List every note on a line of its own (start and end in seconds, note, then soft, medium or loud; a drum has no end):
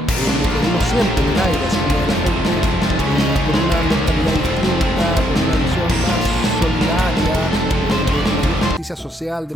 0.09 0.26 A#1 loud
0.09 0.24 A#2 loud
0.09 0.26 F3 loud
0.09 0.26 A#3 loud
0.09 kick loud
0.09 crash loud
0.13 0.97 D4 loud
0.25 0.45 A#1 medium
0.25 0.44 A#2 loud
0.25 0.46 F3 medium
0.25 0.46 A#3 loud
0.25 0.61 D4 medium
0.25 0.64 D5 medium
0.25 snare loud
0.44 0.63 A#1 loud
0.44 0.63 A#2 medium
0.44 0.65 F3 loud
0.44 0.64 A#3 loud
0.44 kick loud
0.44 ride medium
0.63 0.81 A#1 medium
0.63 0.81 A#2 loud
0.63 0.82 F3 loud
0.63 0.82 A#3 loud
0.63 0.81 F4 medium
0.63 0.81 F5 loud
0.63 snare loud
0.80 0.99 A#1 medium
0.80 0.99 A#2 medium
0.80 0.99 F3 medium
0.80 0.99 A#3 loud
0.80 1.33 G4 medium
0.80 1.36 G5 loud
0.80 kick loud
0.80 ride medium
0.98 1.17 A#1 loud
0.98 1.16 A#2 medium
0.98 1.18 F3 medium
0.98 1.17 A#3 loud
0.98 1.16 D4 medium
0.98 snare loud
1.17 1.35 D#2 medium
1.17 1.35 A#2 loud
1.17 1.36 F3 loud
1.17 1.35 A#3 loud
1.17 1.36 D4 medium
1.17 kick loud
1.17 ride medium
1.35 1.53 F1 loud
1.35 1.51 F2 medium
1.35 1.52 C3 loud
1.35 1.53 F3 loud
1.35 2.27 A3 loud
1.35 1.70 F4 medium
1.35 1.71 F5 loud
1.35 snare loud
1.39 2.27 C4 loud
1.44 kick medium
1.52 1.71 F1 loud
1.52 1.71 F2 loud
1.52 1.71 C3 loud
1.52 1.72 F3 loud
1.52 kick loud
1.52 ride medium
1.72 1.89 F1 medium
1.72 1.88 F2 medium
1.72 1.89 C3 loud
1.72 1.91 F3 loud
1.72 2.78 F4 medium
1.72 2.77 F5 medium
1.72 snare loud
1.90 2.08 F1 loud
1.90 2.06 F2 loud
1.90 2.07 C3 medium
1.90 2.08 F3 loud
1.90 kick loud
1.90 ride medium
2.07 2.26 F1 medium
2.07 2.24 F2 loud
2.07 2.25 C3 loud
2.07 2.27 F3 loud
2.07 snare loud
2.26 2.43 F1 loud
2.26 2.42 F2 medium
2.26 2.43 C3 medium
2.26 2.44 F3 loud
2.26 2.44 A3 medium
2.26 kick loud
2.26 ride medium
2.30 2.43 C4 medium
2.43 2.61 F1 medium
2.43 2.61 F2 medium
2.43 2.61 C3 medium
2.43 2.63 F3 loud
2.43 2.80 A3 medium
2.43 2.80 C4 medium
2.43 snare loud
2.48 2.82 F2 medium
2.62 2.81 F1 loud
2.62 2.80 F2 loud
2.62 2.81 C3 loud
2.62 2.82 F3 loud
2.62 kick loud
2.62 ride medium
2.81 2.99 F1 medium
2.81 2.98 F2 medium
2.81 2.99 C3 medium
2.81 2.99 F3 medium
2.81 snare loud
2.90 kick loud
2.99 3.17 C#2 loud
2.99 3.17 C#3 loud
2.99 3.92 F3 loud
2.99 3.17 G#3 loud
2.99 3.17 C#4 loud
2.99 kick loud
2.99 ride medium
3.17 3.35 C#2 loud
3.17 3.34 C#3 loud
3.17 3.34 G#3 loud
3.17 3.35 C#4 loud
3.17 3.51 D#4 medium
3.17 3.51 D#5 loud
3.17 snare loud
3.35 3.53 C#2 loud
3.35 3.52 C#3 medium
3.35 3.53 G#3 medium
3.35 3.54 C#4 loud
3.35 kick loud
3.35 ride medium
3.53 3.71 C#2 medium
3.53 3.70 C#3 loud
3.53 3.71 G#3 loud
3.53 3.71 C4 medium
3.53 3.71 C#4 loud
3.53 3.73 C5 loud
3.53 snare loud
3.71 3.88 C#2 loud
3.71 3.89 C#3 medium
3.71 3.89 G#3 loud
3.71 4.24 A#3 medium
3.71 3.90 C#4 loud
3.71 4.23 A#4 medium
3.71 kick loud
3.71 ride medium
3.89 4.07 C#2 loud
3.89 4.07 C#3 medium
3.89 4.10 F3 medium
3.89 4.09 G#3 medium
3.89 4.09 C#4 loud
3.89 snare loud
3.94 4.07 C#3 medium
4.07 4.26 E2 medium
4.07 4.26 C#3 loud
4.07 4.28 F3 medium
4.07 4.26 G#3 loud
4.07 4.26 C#4 loud
4.07 kick loud
4.07 ride medium
4.26 4.44 F1 medium
4.26 4.43 F2 loud
4.26 4.43 C3 loud
4.26 4.44 F3 loud
4.26 5.17 A3 loud
4.26 4.62 C4 medium
4.26 5.18 C4 loud
4.26 4.62 C5 loud
4.26 snare loud
4.36 kick loud
4.44 4.62 F1 loud
4.44 4.61 F2 loud
4.44 4.62 C3 loud
4.44 4.63 F3 loud
4.44 kick loud
4.44 ride medium
4.63 4.81 F1 loud
4.63 4.80 F2 medium
4.63 4.81 C3 medium
4.63 4.83 F3 loud
4.63 5.69 C4 medium
4.63 5.68 C5 medium
4.63 snare loud
4.81 4.99 F1 loud
4.81 4.98 F2 medium
4.81 4.99 C3 medium
4.81 5.00 F3 loud
4.81 kick loud
4.81 ride medium
4.99 5.17 F1 medium
4.99 5.15 F2 loud
4.99 5.16 C3 loud
4.99 5.17 F3 loud
4.99 snare loud
5.16 5.35 F1 medium
5.16 5.34 F2 medium
5.16 5.34 C3 loud
5.16 5.35 F3 loud
5.16 5.35 A3 medium
5.16 kick loud
5.16 ride medium
5.21 5.34 C4 medium
5.35 5.53 F1 loud
5.35 5.52 F2 medium
5.35 5.53 C3 medium
5.35 5.54 F3 loud
5.35 5.71 A3 medium
5.35 5.71 C4 medium
5.35 snare loud
5.53 5.71 F1 loud
5.53 5.70 F2 medium
5.53 5.70 C3 loud
5.53 5.72 F3 loud
5.53 kick loud
5.53 snare medium
5.71 5.89 A1 medium
5.71 5.88 F2 medium
5.71 5.89 C3 medium
5.71 5.91 F3 medium
5.71 floor tom loud
5.90 6.08 A#1 loud
5.90 6.07 A#2 medium
5.90 6.08 F3 loud
5.90 6.08 A#3 loud
5.90 6.78 D4 loud
5.90 kick loud
5.90 crash loud
6.07 6.25 A#1 loud
6.07 6.26 A#2 medium
6.07 6.26 F3 medium
6.07 6.26 A#3 loud
6.07 6.43 F4 medium
6.07 6.43 F5 medium
6.07 snare loud
6.25 6.43 A#1 medium
6.25 6.42 A#2 medium
6.25 6.44 F3 medium
6.25 6.43 A#3 medium
6.25 kick loud
6.25 ride medium
6.44 6.62 A#1 medium
6.44 6.60 A#2 loud
6.44 6.61 F3 loud
6.44 6.61 A#3 loud
6.44 6.62 A4 medium
6.44 6.62 A5 medium
6.44 snare loud
6.61 6.80 A#1 medium
6.61 6.80 A#2 medium
6.61 6.81 F3 loud
6.61 6.80 A#3 loud
6.61 7.14 A#4 medium
6.61 7.17 A#5 medium
6.61 kick loud
6.61 ride medium
6.79 6.98 A#1 loud
6.79 6.97 A#2 medium
6.79 6.98 F3 loud
6.79 6.98 A#3 loud
6.79 6.97 D4 medium
6.79 snare loud
6.98 7.16 A#1 medium
6.98 7.15 A#2 loud
6.98 7.17 F3 loud
6.98 7.16 A#3 loud
6.98 7.17 D4 medium
6.98 kick loud
6.98 ride medium
7.17 7.34 F1 medium
7.17 7.34 F2 loud
7.17 7.34 C3 loud
7.17 7.35 F3 loud
7.17 8.08 A3 loud
7.17 8.08 C4 loud
7.17 7.34 A4 medium
7.17 7.34 A5 medium
7.17 snare loud
7.26 kick medium
7.34 7.52 F1 loud
7.34 7.52 F2 loud
7.34 7.52 C3 loud
7.34 7.54 F3 loud
7.34 kick loud
7.34 ride medium
7.52 7.71 F1 loud
7.52 7.70 F2 medium
7.52 7.71 C3 loud
7.52 7.72 F3 loud
7.52 7.87 A4 medium
7.52 7.90 A5 loud
7.52 snare loud
7.70 7.89 F1 medium
7.70 7.88 F2 medium
7.70 7.88 C3 loud
7.70 7.90 F3 loud
7.70 kick loud
7.70 ride medium
7.89 8.07 F1 medium
7.89 8.06 F2 loud
7.89 8.06 C3 loud
7.89 8.08 F3 loud
7.89 8.08 C5 medium
7.89 8.08 C6 loud
7.89 snare loud
8.07 8.25 F1 loud
8.07 8.24 F2 medium
8.07 8.25 C3 loud
8.07 8.27 F3 loud
8.07 8.25 A3 medium
8.07 8.23 C4 medium
8.07 8.59 D5 medium
8.07 8.59 D6 loud
8.07 kick loud
8.07 ride medium
8.24 8.43 F1 loud
8.24 8.43 F2 loud
8.24 8.43 C3 medium
8.24 8.44 F3 loud
8.24 8.61 A3 medium
8.24 8.61 C4 medium
8.24 snare loud
8.43 8.61 F1 loud
8.43 8.61 F2 loud
8.43 8.62 C3 loud
8.43 8.63 F3 loud
8.43 kick loud
8.43 ride medium
8.61 8.77 F1 medium
8.61 8.77 F2 loud
8.61 8.77 C3 medium
8.61 8.77 F3 loud
8.61 snare loud
8.65 8.77 C5 medium
8.65 8.77 C6 medium
8.71 kick medium